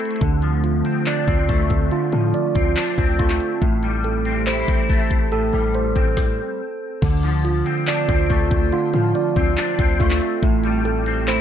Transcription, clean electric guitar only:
0.00 0.21 A3 medium
0.00 0.21 C4 medium
0.00 0.21 E4 loud
0.22 1.28 D3 medium
0.42 1.49 F3 medium
0.85 1.27 C4 medium
1.07 2.13 D4 loud
1.28 2.34 C4 medium
1.49 2.55 A3 medium
1.92 2.98 D3 medium
2.13 3.19 F3 medium
2.56 2.97 C4 medium
2.77 3.62 D4 medium
2.98 3.62 C4 medium
3.19 3.62 A3 medium
3.62 4.68 A2 medium
3.83 4.89 G3 medium
4.26 4.67 C4 medium
4.47 5.53 E4 loud
4.68 5.75 C4 medium
4.89 5.95 A3 medium
5.32 6.38 A2 loud
5.53 6.60 G3 medium
5.96 7.02 C4 medium
7.03 8.09 D3 medium
7.24 8.30 F3 medium
7.66 8.08 C4 medium
7.88 8.94 D4 loud
8.09 9.15 C4 medium
8.30 9.36 A3 medium
8.72 9.79 D3 medium
8.94 10.00 F3 medium
9.36 9.78 C4 medium
9.58 10.43 D4 medium
9.79 10.43 C4 medium
10.00 10.43 A3 loud
10.43 11.41 A2 medium
10.64 11.41 G3 medium
11.06 11.41 C4 medium
11.28 11.41 E4 loud

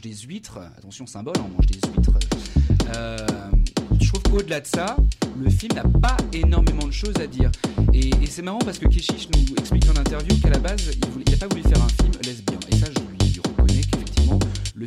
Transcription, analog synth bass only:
1.59 1.70 G1 loud
1.97 2.05 B1 loud
2.07 2.52 G1 medium
2.56 2.67 D2 medium
2.70 3.25 G1 medium
3.53 3.64 E1 loud
3.91 3.99 A1 loud
4.01 4.21 A1 medium
4.25 4.36 G1 loud
4.98 5.09 A1 medium
5.46 5.57 G1 medium
5.84 5.92 B1 loud
5.95 6.40 G1 medium
6.43 6.54 D2 medium
6.57 7.12 G1 loud
7.40 7.51 E1 loud
7.78 7.86 A1 loud
7.88 8.08 A1 medium
8.12 8.23 G1 medium
8.85 8.96 A1 medium
9.33 9.44 G1 loud
9.71 9.79 B1 loud
9.82 10.27 G1 medium
10.30 10.41 D2 medium
10.44 10.99 G1 medium
11.27 11.38 E1 medium
11.65 11.73 A1 loud
11.75 11.95 A1 medium
11.99 12.10 G1 medium
12.72 12.83 A1 medium
13.20 13.31 G1 loud
13.58 13.67 B1 loud
13.69 14.14 G1 medium
14.17 14.28 D2 medium
14.31 14.72 G1 loud

